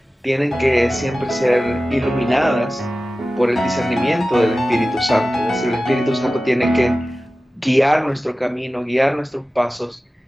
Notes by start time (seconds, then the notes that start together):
0.51 E1 E2 B4 E5 G#5
0.76 E5
0.90 B0 B1 F#5
1.14 G#5
1.29 G#3 B3 E4 G#4 B4 E5
1.52 G#4 B4 E5
1.65 E1 E2
1.91 D#5
2.02 C#2 F4 G#4 C#5
2.28 F5
2.42 G#3 B3 F4 G#4 C#5
2.79 G#2
3.19 G#3 B3 F4
3.56 F#2 E5 F#5 A#5
3.81 F#5
3.96 F#3 C#4 E4 G#5
4.21 A#5
4.33 B2 C5 D#5 F#5
4.57 A5
4.72 A3 C4 D#4 G#5
4.97 F#5
5.09 B2 E5 F#5 A5
5.34 G#5
5.49 F#3 B3 E4 A4 B4 F#5
5.73 G#5
5.85 B2 C#5 D#5 F#5
6.11 D#5
6.25 A3 C#4 D#4 C#5 D#5 F#5
6.61 E2 B2 G#3 B3 E4 G#4 E5